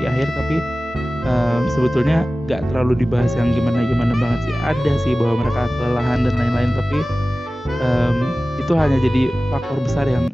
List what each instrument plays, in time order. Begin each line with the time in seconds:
Already playing: fingered electric bass D2, reed electric piano A3 C4 E4 F#4, harmonica E5
0.39 fingered electric bass D2, reed electric piano A3 C4 E4 A4
0.95 fingered electric bass D2, reed electric piano A3 C4 E4 F#4, harmonica E5
1.22 fingered electric bass A1, harmonica C5
1.50 reed electric piano A3 C4 E4 A4
1.67 fingered electric bass D2
2.07 fingered electric bass D2, reed electric piano A3 C4 E4 A4
2.62 fingered electric bass F#1, reed electric piano A3 C4 E4 F#4
2.91 fingered electric bass A1
3.18 fingered electric bass A1, reed electric piano B3 C#4 E4 G4, harmonica C#5
3.46 fingered electric bass E2
3.74 reed electric piano B3 C#4 E4 G4, harmonica E5, muted fingered electric bass stroke
3.90 fingered electric bass A1
4.14 harmonica E5
4.30 fingered electric bass A1, reed electric piano B3 C#4 E4 G4
4.54 harmonica D5
4.69 harmonica C#5
4.86 fingered electric bass F#1, reed electric piano B3 C#4 E4 A4
5.25 harmonica B4
5.42 fingered electric bass G1, reed electric piano B3 D4 F4 A4, harmonica D5
5.70 fingered electric bass D2
5.98 reed electric piano B3 D4 F4 A4, harmonica E5, muted fingered electric bass stroke
6.14 fingered electric bass G1
6.37 harmonica E5
6.54 fingered electric bass G1, reed electric piano B3 D4 F4 B4
6.93 harmonica D5
7.09 fingered electric bass G1, reed electric piano B3 D4 F4 B4
7.48 harmonica A4
7.65 fingered electric bass D2, reed electric piano C4 E4 F#4 A4, harmonica C5
7.93 fingered electric bass A1
8.21 reed electric piano C4 E4 F#4 C5, harmonica D5
8.37 fingered electric bass D2
8.60 harmonica D5
8.77 fingered electric bass G1, reed electric piano B3 D4 F4 A4, harmonica F#4 G#4 B4
9.33 fingered electric bass G1, reed electric piano B3 D4 F4 B4
9.62 harmonica F#4 A4 C#5
9.88 fingered electric bass A1, reed electric piano B3 C#4 E4 G4
10.17 fingered electric bass E2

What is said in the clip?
di akhir tapi eh, sebetulnya nggak terlalu dibahas yang gimana-gimana banget sih. Ada sih bahwa mereka kelelahan dan lain-lain tapi em, itu hanya jadi faktor besar yang